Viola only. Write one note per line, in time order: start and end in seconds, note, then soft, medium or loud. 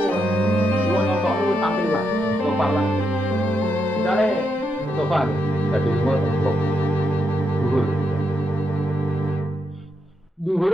0.00 0.16 D4 soft
0.17 0.45 F#3 soft
0.43 0.73 A3 soft
0.72 0.99 C4 soft
0.97 1.27 D4 soft
1.26 1.56 C4 soft
1.54 1.85 A3 soft
1.83 2.13 F#3 soft
2.12 2.40 A3 soft
2.41 2.72 C4 soft
2.71 3.01 D4 soft
3.00 3.32 C4 soft
3.31 3.65 A3 soft
3.63 3.96 F#3 soft
3.95 4.30 A3 soft
4.28 4.64 C4 soft
4.62 4.92 D4 soft
4.92 9.34 D3 soft